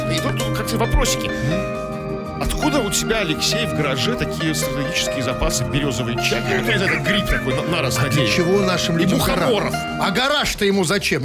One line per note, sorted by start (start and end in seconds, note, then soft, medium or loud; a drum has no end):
0.00 0.58 C3 medium
0.00 0.58 A3 medium
0.00 0.59 A3 medium
0.00 0.58 D#4 medium
0.00 0.59 F4 medium
0.00 0.60 G4 medium
0.00 0.24 D#5 medium
0.00 0.60 F5 medium
0.00 0.73 F5 medium
0.18 0.84 D5 medium
0.18 closed hi-hat medium
0.29 cross-stick medium
0.39 1.06 C5 medium
0.39 closed hi-hat medium
0.62 4.14 D#3 medium
0.62 4.14 G3 medium
0.62 4.14 A#3 medium
0.62 4.14 D#4 medium
0.62 4.14 G4 medium
0.62 10.20 D#5 medium
0.62 4.14 D6 medium
0.84 1.28 D5 medium
1.06 3.04 C5 medium
1.29 1.57 D5 medium
1.51 3.29 D#5 medium
2.62 4.29 F5 medium
3.52 4.46 D#5 medium
4.18 7.70 C3 medium
4.18 7.70 A3 medium
4.18 5.94 F4 medium
4.18 7.70 F4 medium
4.18 7.70 D#5 medium
4.40 4.84 D5 medium
4.62 6.60 C5 medium
4.84 5.13 D5 medium
5.07 6.85 D#5 medium
5.95 7.71 G4 medium
6.18 7.84 F5 medium
7.06 7.35 D#5 medium
7.29 7.95 D5 medium
7.51 8.17 C5 medium
7.73 10.20 D#3 medium
7.73 10.20 G3 medium
7.73 10.20 A#3 medium
7.73 10.20 D#4 medium
7.73 10.20 G4 medium
7.73 10.20 D6 medium
7.96 8.39 D5 medium
8.17 10.15 C5 medium
8.40 8.68 D5 medium
8.62 10.20 D#5 medium
9.73 10.20 F5 medium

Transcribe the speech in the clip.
И тут, тут как-то вопросики. Откуда у тебя, Алексей, в гараже такие стратегические запасы березовой чаги? Вот, не знаю, это гриб такой, на- нарос на А для дереве. чего нашим И людям гараж? мухоморов. А гараж-то ему зачем?